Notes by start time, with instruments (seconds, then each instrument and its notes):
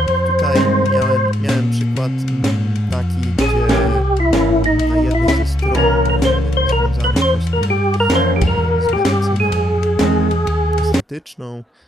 Already playing: tonewheel organ C5
0.08 tonewheel organ F2, ride
0.39 ride
0.54 tonewheel organ G2, hollow-body jazz guitar D#3 G#3 C4, snare, hi-hat pedal, ride
0.85 ride
1.02 tonewheel organ G#2, ride
1.33 ride
1.49 tonewheel organ A#2, snare, hi-hat pedal, ride
1.81 ride
1.96 tonewheel organ C3, ride
2.28 ride
2.43 tonewheel organ G#2, snare, hi-hat pedal, ride
2.75 ride
2.90 tonewheel organ F2, ride
3.23 ride
3.38 tonewheel organ A#1 G#4, snare, hi-hat pedal, ride
3.69 hollow-body jazz guitar E3 A#3 C#4, tonewheel organ G4, snare, ride
3.85 tonewheel organ C2
4.16 tonewheel organ E4, ride
4.31 tonewheel organ G#1, hollow-body jazz guitar E3 A#3 C#4, snare, hi-hat pedal, ride
4.64 tonewheel organ D#4, ride
4.78 tonewheel organ A#1, ride
5.11 tonewheel organ E4, ride
5.26 tonewheel organ C#2 E4, snare, hi-hat pedal, ride
5.59 tonewheel organ G4, ride
5.73 tonewheel organ C2, hollow-body jazz guitar E3 A#3 C#4, ride
5.78 tonewheel organ A#4
6.05 ride
6.10 tonewheel organ A#4
6.20 tonewheel organ C#2, snare, hi-hat pedal, ride
6.25 tonewheel organ C5
6.52 ride
6.57 tonewheel organ C5
6.67 tonewheel organ C2, ride
6.72 tonewheel organ A#4
7.00 ride
7.04 tonewheel organ B4
7.15 tonewheel organ E2, snare, hi-hat pedal, ride
7.22 tonewheel organ C5
7.47 ride
7.53 tonewheel organ A#4
7.62 tonewheel organ G2, ride
7.70 tonewheel organ G4
7.94 ride
8.00 tonewheel organ A#4
8.09 tonewheel organ F2, hollow-body jazz guitar E3 A#3 C#4, snare, hi-hat pedal, ride
8.15 tonewheel organ C5
8.36 tonewheel organ G4
8.41 kick, ride
8.47 tonewheel organ A#4
8.58 tonewheel organ E2
8.89 tonewheel organ E2, ride
8.93 tonewheel organ G4
9.05 tonewheel organ G2, snare, hi-hat pedal, ride
9.36 ride
9.40 tonewheel organ G#4
9.52 tonewheel organ F2, ride
9.83 ride
9.99 tonewheel organ E2, hollow-body jazz guitar D#3 G#3 C4, snare, hi-hat pedal, ride
10.31 ride
10.47 tonewheel organ D#2, ride
10.78 ride
10.93 tonewheel organ F2, snare, hi-hat pedal, ride